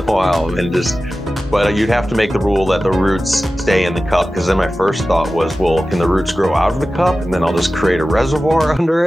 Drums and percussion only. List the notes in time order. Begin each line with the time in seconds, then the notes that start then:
0.08 cross-stick, low bongo, shaker
0.23 low bongo, shaker
0.34 kick, clap, high bongo, shaker
0.49 cross-stick, shaker
0.59 shaker
0.74 cross-stick, snare, mid tom, shaker
0.86 kick, low conga, shaker
1.01 low bongo, shaker
1.11 cross-stick, snare, shaker
1.26 low bongo, shaker
1.37 kick, clap, high bongo, shaker
1.52 shaker
1.63 cross-stick, low conga, shaker
1.78 snare, shaker
1.89 kick, low conga, shaker
2.04 shaker
2.15 cross-stick, low bongo, shaker
2.30 low bongo, shaker
2.41 kick, high bongo, shaker
2.56 cross-stick, shaker
2.66 shaker
2.81 cross-stick, mid tom
2.92 kick, low conga, shaker
3.07 low bongo, shaker
3.18 shaker
3.33 cross-stick, low bongo, shaker
3.44 kick, clap, high bongo, shaker
3.59 cross-stick, shaker
3.70 low conga, shaker
3.86 shaker
3.96 kick, low conga, shaker
4.11 shaker
4.22 cross-stick, low bongo, shaker
4.37 low bongo, shaker
4.48 kick, high bongo, shaker
4.63 cross-stick, shaker
4.73 shaker
4.88 cross-stick, mid tom
5.00 kick, low conga, shaker
5.14 low bongo, shaker
5.25 cross-stick, snare, shaker
5.40 low bongo, shaker
5.51 kick, clap, high bongo, shaker
5.66 shaker
5.77 cross-stick, low conga, shaker
5.92 snare, shaker
6.03 kick, low conga, shaker
6.18 shaker
6.29 cross-stick, low bongo, shaker
6.44 low bongo, shaker
6.55 kick, high bongo, shaker
6.70 cross-stick, shaker
6.80 shaker
6.95 cross-stick, mid tom
7.06 kick, low conga, shaker
7.21 low bongo, shaker
7.32 shaker
7.47 cross-stick, low bongo, shaker
7.58 kick, clap, high bongo, shaker
7.73 cross-stick, shaker
7.84 low conga, shaker
8.00 shaker
8.10 kick, low conga, shaker
8.25 shaker
8.35 cross-stick, low bongo, shaker
8.51 low bongo, shaker
8.61 kick, clap, high bongo, shaker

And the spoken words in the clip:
a while, and then just. But you'd have to make the rule that the roots stay in the cup, because then my first thought was, well, can the roots grow out of the cup, and then I'll just create a reservoir under